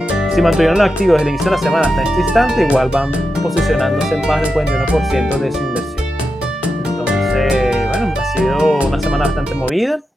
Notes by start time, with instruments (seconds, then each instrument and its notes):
Already playing: flute F5
0.08 upright bass G1, nylon-string guitar D3 G3 A#3 D4 G4, cuban tres D4, flute E5, high bongo, maracas
0.31 upright bass G1, nylon-string guitar G3 A#3 D4 G4, high conga, maracas
0.53 cuban tres G4, flute D5, high bongo, high conga, maracas
0.74 upright bass G1, cuban tres A#4, high bongo, high conga, maracas
0.96 flute A#5, muted nylon-string guitar stroke, high bongo, high conga, maracas
1.18 cuban tres D5, high bongo, high conga, maracas
1.39 nylon-string guitar G3 A#3 D4 G4, flute C6, high bongo, low bongo, high conga, maracas
1.62 nylon-string guitar G3 A#3 D4 G4, cuban tres A#4, flute A#5, high bongo, high conga, maracas
1.83 upright bass E1, nylon-string guitar D3 G3 D4 E4, high bongo, high conga, maracas
2.05 upright bass E1, nylon-string guitar G3 D4 E4, cuban tres D5, high conga, maracas
2.27 flute A5, high bongo, high conga, maracas
2.49 upright bass E1, cuban tres A#4, maracas
2.70 flute G5, muted nylon-string guitar stroke, high bongo, high conga, low conga, maracas
2.92 cuban tres D5, high conga, maracas
3.13 nylon-string guitar D3 G3 D4 E4, high bongo, low bongo, high conga, maracas
3.35 nylon-string guitar G3 D4 E4, cuban tres A#4, high conga, maracas
3.56 upright bass G1, nylon-string guitar D3 G3 A#3 D4 G4, cuban tres D4, high bongo, high conga, maracas
3.60 flute D5
3.79 upright bass G1, nylon-string guitar G3 A#3 D4 G4, high conga, maracas
4.00 cuban tres G4, high bongo, high conga, maracas
4.04 flute E5
4.22 upright bass G1, cuban tres A#4, high bongo, high conga, maracas
4.44 muted nylon-string guitar stroke, high bongo, high conga, maracas
4.66 upright bass A#1, cuban tres D5, flute F5, high bongo, high conga, maracas
4.88 upright bass C2, nylon-string guitar G3 A#3 D4 G4, flute G5, high bongo, low bongo, high conga, maracas
5.10 upright bass D2, nylon-string guitar G3 A#3 D4 G4, cuban tres A4, high bongo, maracas
5.32 upright bass D2, nylon-string guitar D3 A3 D4 F4, high bongo, high conga, maracas
5.54 upright bass D2, nylon-string guitar A3 D4 F4, cuban tres D5, high conga, maracas
5.76 high bongo, high conga, maracas
5.98 upright bass D2, cuban tres A4, maracas
6.20 muted nylon-string guitar stroke, high bongo, high conga, low conga, maracas
6.41 cuban tres D5, high conga, low conga, maracas
6.63 nylon-string guitar D3 A3 D4 F4, high bongo, low bongo, high conga, maracas
6.85 nylon-string guitar A3 D4 F4, cuban tres A#4, high conga, maracas
7.07 upright bass G1, nylon-string guitar D3 G3 A#3 D4 G4, cuban tres D4, flute F5, high bongo, maracas
7.29 upright bass G1, nylon-string guitar G3 A#3 D4 G4, high conga, maracas
7.50 cuban tres G4, flute G5, high bongo, high conga, maracas
7.72 upright bass G1, cuban tres A#4, high bongo, high conga, maracas
7.93 muted nylon-string guitar stroke, high bongo, high conga, maracas
8.15 cuban tres D5, flute A5, high bongo, high conga, maracas
8.37 nylon-string guitar G3 A#3 D4 G4, flute A#5, high bongo, low bongo, high conga, maracas
8.59 nylon-string guitar G3 A#3 D4 G4, cuban tres A#4, high bongo, high conga, maracas
8.81 upright bass E1, nylon-string guitar D3 G3 D4 E4, high bongo, high conga, maracas
9.02 upright bass E1, nylon-string guitar G3 D4 E4, cuban tres D5, high conga, maracas
9.25 high bongo, high conga, maracas
9.46 upright bass E1, cuban tres A#4, maracas